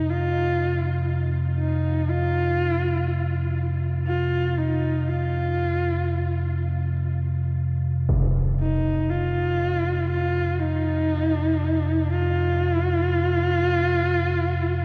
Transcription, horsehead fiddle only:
0, 0, Header, 1, 2, 480
1, 0, Start_track
1, 0, Tempo, 500000
1, 14249, End_track
2, 0, Start_track
2, 0, Title_t, "Horsehead fiddle"
2, 0, Program_c, 0, 110
2, 0, Note_on_c, 0, 63, 92
2, 100, Note_on_c, 0, 65, 105
2, 114, Note_off_c, 0, 63, 0
2, 1053, Note_off_c, 0, 65, 0
2, 1525, Note_on_c, 0, 63, 88
2, 2004, Note_on_c, 0, 65, 105
2, 2018, Note_off_c, 0, 63, 0
2, 3437, Note_off_c, 0, 65, 0
2, 3906, Note_on_c, 0, 65, 96
2, 4397, Note_on_c, 0, 63, 85
2, 4411, Note_off_c, 0, 65, 0
2, 4882, Note_on_c, 0, 65, 85
2, 4896, Note_off_c, 0, 63, 0
2, 6323, Note_off_c, 0, 65, 0
2, 8257, Note_on_c, 0, 63, 91
2, 8737, Note_on_c, 0, 65, 95
2, 8752, Note_off_c, 0, 63, 0
2, 9696, Note_off_c, 0, 65, 0
2, 9702, Note_on_c, 0, 65, 101
2, 10171, Note_on_c, 0, 63, 101
2, 10185, Note_off_c, 0, 65, 0
2, 11618, Note_on_c, 0, 65, 111
2, 11632, Note_off_c, 0, 63, 0
2, 14249, Note_off_c, 0, 65, 0
2, 14249, End_track
0, 0, End_of_file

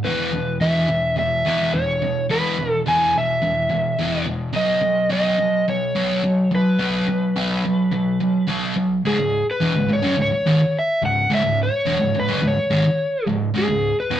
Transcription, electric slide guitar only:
0, 0, Header, 1, 2, 480
1, 0, Start_track
1, 0, Key_signature, 4, "minor"
1, 0, Tempo, 562852
1, 38, Time_signature, 4, 2, 24, 8
1, 12106, End_track
2, 0, Start_track
2, 0, Title_t, "Electric slide guitar"
2, 0, Program_c, 0, 29
2, 38, Note_on_c, 0, 71, 72
2, 484, Note_off_c, 0, 71, 0
2, 523, Note_on_c, 0, 76, 77
2, 1003, Note_off_c, 0, 76, 0
2, 1013, Note_on_c, 0, 76, 83
2, 1480, Note_on_c, 0, 73, 77
2, 1500, Note_off_c, 0, 76, 0
2, 1925, Note_off_c, 0, 73, 0
2, 1969, Note_on_c, 0, 71, 75
2, 2310, Note_off_c, 0, 71, 0
2, 2310, Note_on_c, 0, 69, 75
2, 2411, Note_off_c, 0, 69, 0
2, 2457, Note_on_c, 0, 80, 94
2, 2695, Note_off_c, 0, 80, 0
2, 2710, Note_on_c, 0, 76, 87
2, 3621, Note_off_c, 0, 76, 0
2, 3890, Note_on_c, 0, 75, 96
2, 4362, Note_off_c, 0, 75, 0
2, 4372, Note_on_c, 0, 75, 92
2, 4814, Note_off_c, 0, 75, 0
2, 4857, Note_on_c, 0, 73, 76
2, 5583, Note_off_c, 0, 73, 0
2, 5587, Note_on_c, 0, 71, 85
2, 7222, Note_off_c, 0, 71, 0
2, 7733, Note_on_c, 0, 68, 83
2, 8063, Note_off_c, 0, 68, 0
2, 8110, Note_on_c, 0, 71, 96
2, 8467, Note_off_c, 0, 71, 0
2, 8468, Note_on_c, 0, 73, 88
2, 8679, Note_off_c, 0, 73, 0
2, 8714, Note_on_c, 0, 73, 90
2, 9192, Note_off_c, 0, 73, 0
2, 9199, Note_on_c, 0, 76, 92
2, 9425, Note_off_c, 0, 76, 0
2, 9428, Note_on_c, 0, 78, 112
2, 9639, Note_off_c, 0, 78, 0
2, 9673, Note_on_c, 0, 76, 84
2, 9881, Note_off_c, 0, 76, 0
2, 9918, Note_on_c, 0, 73, 99
2, 10393, Note_off_c, 0, 73, 0
2, 10400, Note_on_c, 0, 71, 92
2, 10627, Note_off_c, 0, 71, 0
2, 10639, Note_on_c, 0, 73, 82
2, 11305, Note_off_c, 0, 73, 0
2, 11581, Note_on_c, 0, 68, 84
2, 11906, Note_off_c, 0, 68, 0
2, 11938, Note_on_c, 0, 71, 98
2, 12106, Note_off_c, 0, 71, 0
2, 12106, End_track
0, 0, End_of_file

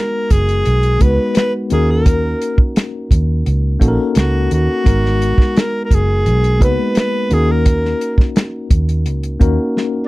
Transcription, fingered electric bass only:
0, 0, Header, 1, 3, 480
1, 0, Start_track
1, 0, Key_signature, 5, "minor"
1, 0, Tempo, 699464
1, 1415, Time_signature, 4, 2, 24, 8
1, 6915, End_track
2, 0, Start_track
2, 0, Title_t, "Fingered electric bass"
2, 0, Program_c, 0, 33
2, 214, Note_on_c, 0, 30, 69
2, 426, Note_off_c, 0, 30, 0
2, 459, Note_on_c, 0, 35, 74
2, 669, Note_off_c, 0, 35, 0
2, 697, Note_on_c, 0, 37, 77
2, 802, Note_off_c, 0, 37, 0
2, 1180, Note_on_c, 0, 39, 78
2, 1602, Note_off_c, 0, 39, 0
2, 2135, Note_on_c, 0, 39, 80
2, 2347, Note_off_c, 0, 39, 0
2, 2380, Note_on_c, 0, 37, 74
2, 2590, Note_off_c, 0, 37, 0
2, 2620, Note_on_c, 0, 34, 72
2, 2724, Note_off_c, 0, 34, 0
2, 2858, Note_on_c, 0, 37, 85
2, 3069, Note_off_c, 0, 37, 0
2, 3100, Note_on_c, 0, 39, 77
2, 3204, Note_off_c, 0, 39, 0
2, 3338, Note_on_c, 0, 32, 90
2, 3655, Note_off_c, 0, 32, 0
2, 4056, Note_on_c, 0, 30, 74
2, 4299, Note_on_c, 0, 35, 78
2, 4309, Note_off_c, 0, 30, 0
2, 4537, Note_off_c, 0, 35, 0
2, 4537, Note_on_c, 0, 37, 76
2, 4642, Note_off_c, 0, 37, 0
2, 5020, Note_on_c, 0, 39, 86
2, 5442, Note_off_c, 0, 39, 0
2, 5977, Note_on_c, 0, 39, 73
2, 6221, Note_off_c, 0, 39, 0
2, 6221, Note_on_c, 0, 37, 79
2, 6430, Note_off_c, 0, 37, 0
2, 6459, Note_on_c, 0, 39, 75
2, 6563, Note_off_c, 0, 39, 0
2, 6915, End_track
3, 0, Start_track
3, 0, Title_t, "Muted fingered electric bass strokes"
3, 1772, Note_on_c, 9, 29, 40
3, 1841, Note_off_c, 9, 29, 0
3, 3692, Note_on_c, 9, 29, 39
3, 3761, Note_off_c, 9, 29, 0
3, 5614, Note_on_c, 9, 29, 41
3, 5683, Note_off_c, 9, 29, 0
3, 6915, End_track
0, 0, End_of_file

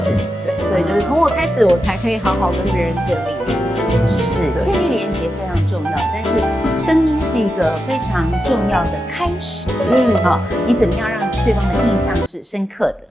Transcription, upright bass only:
0, 0, Header, 1, 3, 480
1, 0, Start_track
1, 0, Key_signature, 0, "major"
1, 0, Tempo, 413223
1, 684, Time_signature, 3, 2, 24, 8
1, 14241, End_track
2, 0, Start_track
2, 0, Title_t, "Upright bass"
2, 0, Program_c, 0, 32
2, 0, Note_on_c, 0, 42, 86
2, 178, Note_off_c, 0, 42, 0
2, 185, Note_on_c, 0, 44, 85
2, 660, Note_off_c, 0, 44, 0
2, 670, Note_on_c, 0, 40, 82
2, 1143, Note_off_c, 0, 40, 0
2, 1152, Note_on_c, 0, 38, 74
2, 1615, Note_off_c, 0, 38, 0
2, 1622, Note_on_c, 0, 35, 80
2, 2098, Note_off_c, 0, 35, 0
2, 2128, Note_on_c, 0, 33, 84
2, 2583, Note_off_c, 0, 33, 0
2, 2590, Note_on_c, 0, 36, 82
2, 3062, Note_off_c, 0, 36, 0
2, 3075, Note_on_c, 0, 35, 87
2, 3545, Note_off_c, 0, 35, 0
2, 3552, Note_on_c, 0, 31, 86
2, 4019, Note_off_c, 0, 31, 0
2, 4026, Note_on_c, 0, 33, 81
2, 4500, Note_off_c, 0, 33, 0
2, 4507, Note_on_c, 0, 35, 89
2, 4980, Note_off_c, 0, 35, 0
2, 4993, Note_on_c, 0, 36, 96
2, 5462, Note_off_c, 0, 36, 0
2, 5475, Note_on_c, 0, 38, 85
2, 5938, Note_off_c, 0, 38, 0
2, 5945, Note_on_c, 0, 36, 89
2, 6418, Note_off_c, 0, 36, 0
2, 6432, Note_on_c, 0, 43, 95
2, 6902, Note_off_c, 0, 43, 0
2, 6916, Note_on_c, 0, 40, 85
2, 7384, Note_off_c, 0, 40, 0
2, 7400, Note_on_c, 0, 38, 84
2, 7562, Note_off_c, 0, 38, 0
2, 7562, Note_on_c, 0, 36, 55
2, 7715, Note_off_c, 0, 36, 0
2, 7722, Note_on_c, 0, 33, 71
2, 7870, Note_off_c, 0, 33, 0
2, 7881, Note_on_c, 0, 36, 78
2, 8347, Note_off_c, 0, 36, 0
2, 8353, Note_on_c, 0, 38, 77
2, 8654, Note_off_c, 0, 38, 0
2, 8843, Note_on_c, 0, 33, 87
2, 9308, Note_off_c, 0, 33, 0
2, 9317, Note_on_c, 0, 35, 92
2, 9785, Note_off_c, 0, 35, 0
2, 9800, Note_on_c, 0, 37, 83
2, 9951, Note_off_c, 0, 37, 0
2, 9951, Note_on_c, 0, 35, 54
2, 10104, Note_off_c, 0, 35, 0
2, 10111, Note_on_c, 0, 33, 63
2, 10265, Note_off_c, 0, 33, 0
2, 10271, Note_on_c, 0, 39, 89
2, 10742, Note_off_c, 0, 39, 0
2, 10747, Note_on_c, 0, 40, 84
2, 11220, Note_off_c, 0, 40, 0
2, 11229, Note_on_c, 0, 44, 70
2, 11697, Note_off_c, 0, 44, 0
2, 11704, Note_on_c, 0, 42, 92
2, 12179, Note_off_c, 0, 42, 0
2, 12195, Note_on_c, 0, 40, 85
2, 12352, Note_off_c, 0, 40, 0
2, 12352, Note_on_c, 0, 38, 58
2, 12513, Note_off_c, 0, 38, 0
2, 12520, Note_on_c, 0, 35, 67
2, 12670, Note_off_c, 0, 35, 0
2, 12679, Note_on_c, 0, 38, 82
2, 13146, Note_off_c, 0, 38, 0
2, 13165, Note_on_c, 0, 35, 89
2, 13630, Note_off_c, 0, 35, 0
2, 13638, Note_on_c, 0, 33, 86
2, 14099, Note_off_c, 0, 33, 0
2, 14106, Note_on_c, 0, 40, 82
2, 14241, Note_off_c, 0, 40, 0
2, 14241, End_track
3, 0, Start_track
3, 0, Title_t, "Muted upright bass strokes"
3, 8684, Note_on_c, 9, 29, 36
3, 8800, Note_off_c, 9, 29, 0
3, 14241, End_track
0, 0, End_of_file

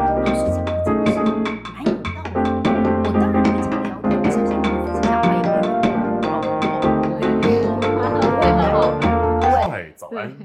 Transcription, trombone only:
0, 0, Header, 1, 2, 480
1, 0, Start_track
1, 0, Key_signature, -2, "major"
1, 0, Tempo, 398142
1, 1753, Time_signature, 4, 2, 24, 8
1, 11649, End_track
2, 0, Start_track
2, 0, Title_t, "Trombone"
2, 0, Program_c, 0, 57
2, 96, Note_on_c, 0, 55, 67
2, 756, Note_off_c, 0, 55, 0
2, 5133, Note_on_c, 0, 50, 64
2, 5236, Note_off_c, 0, 50, 0
2, 5370, Note_on_c, 0, 51, 62
2, 5808, Note_off_c, 0, 51, 0
2, 5849, Note_on_c, 0, 53, 66
2, 6065, Note_off_c, 0, 53, 0
2, 6092, Note_on_c, 0, 58, 79
2, 6529, Note_off_c, 0, 58, 0
2, 6561, Note_on_c, 0, 55, 76
2, 6780, Note_off_c, 0, 55, 0
2, 6806, Note_on_c, 0, 57, 67
2, 7023, Note_off_c, 0, 57, 0
2, 7048, Note_on_c, 0, 53, 73
2, 7487, Note_off_c, 0, 53, 0
2, 7512, Note_on_c, 0, 51, 77
2, 7735, Note_off_c, 0, 51, 0
2, 7759, Note_on_c, 0, 51, 79
2, 8667, Note_off_c, 0, 51, 0
2, 8954, Note_on_c, 0, 50, 72
2, 9176, Note_off_c, 0, 50, 0
2, 9208, Note_on_c, 0, 53, 74
2, 9647, Note_off_c, 0, 53, 0
2, 9672, Note_on_c, 0, 53, 79
2, 9895, Note_off_c, 0, 53, 0
2, 9914, Note_on_c, 0, 58, 86
2, 10359, Note_off_c, 0, 58, 0
2, 10390, Note_on_c, 0, 55, 74
2, 10614, Note_off_c, 0, 55, 0
2, 10642, Note_on_c, 0, 53, 81
2, 10861, Note_off_c, 0, 53, 0
2, 10877, Note_on_c, 0, 58, 85
2, 11321, Note_off_c, 0, 58, 0
2, 11361, Note_on_c, 0, 59, 86
2, 11580, Note_off_c, 0, 59, 0
2, 11593, Note_on_c, 0, 55, 86
2, 11649, Note_off_c, 0, 55, 0
2, 11649, End_track
0, 0, End_of_file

